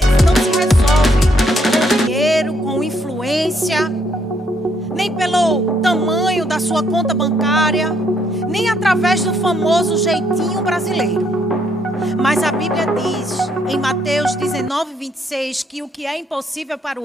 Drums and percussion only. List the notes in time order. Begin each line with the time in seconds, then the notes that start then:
0.02 closed hi-hat, ride
0.19 kick, closed hi-hat, ride, shaker
0.28 closed hi-hat
0.36 snare, closed hi-hat, ride
0.45 ride
0.53 closed hi-hat, ride, shaker
0.62 closed hi-hat, ride, shaker
0.71 kick, closed hi-hat, ride
0.79 snare
0.88 closed hi-hat, ride, shaker
0.96 snare, closed hi-hat
1.05 snare, closed hi-hat, ride
1.13 snare
1.22 kick, closed hi-hat, ride, shaker
1.39 snare, closed hi-hat, ride
1.48 snare
1.56 snare, closed hi-hat, ride, shaker
1.65 snare, closed hi-hat, ride
1.73 snare, closed hi-hat, shaker
1.82 snare, closed hi-hat
1.91 snare, closed hi-hat, shaker
1.99 snare, closed hi-hat, shaker
2.08 ride, crash
2.16 snare
2.25 ride
2.33 snare
2.42 ride
2.51 snare
2.59 ride
2.68 snare
2.76 ride
2.93 ride
3.11 ride
3.19 ride
3.28 ride
3.36 ride
3.45 ride
3.62 ride
3.71 snare
3.79 ride
3.96 ride
4.13 ride
4.31 ride
4.39 ride
4.48 ride
4.65 ride
4.73 ride
4.82 ride
4.91 snare
4.99 ride
5.08 snare
5.16 ride
5.25 snare
5.33 ride
5.42 snare
5.51 ride
5.68 snare, ride
5.76 ride
5.85 ride
5.93 snare, ride
6.02 ride
6.11 ride
6.19 ride
6.36 ride
6.45 snare
6.53 ride
6.71 ride
6.88 ride
7.05 ride
7.13 ride
7.22 ride
7.31 snare
7.39 snare, ride
7.48 snare
7.56 ride
7.65 snare
7.73 ride
7.82 snare
7.91 ride
7.99 snare
8.08 ride
8.16 snare
8.25 ride
8.42 ride
8.59 ride
8.68 ride
8.76 ride
8.85 ride
8.93 ride
9.11 ride
9.19 snare
9.28 ride
9.45 ride
9.62 ride
9.79 ride
9.88 ride
9.96 ride
10.13 ride
10.22 ride
10.31 ride
10.39 snare
10.48 ride
10.56 snare
10.65 ride
10.73 snare
10.82 ride
10.91 snare
10.99 ride
11.16 ride
11.33 ride
11.42 ride
11.51 snare, ride
11.59 snare
11.68 ride
11.85 ride
11.93 snare
12.02 ride
12.19 ride
12.36 snare, ride
12.45 snare, ride
12.53 snare, ride
12.62 ride
12.71 snare, ride
12.79 snare, ride
12.88 snare, ride
12.96 snare, ride
13.05 ride
13.13 snare
13.22 ride
13.31 snare
13.39 ride
13.48 snare
13.56 ride
13.65 snare
13.73 ride
13.91 ride
14.08 ride
14.16 ride
14.25 ride
14.33 ride
14.42 ride
14.59 ride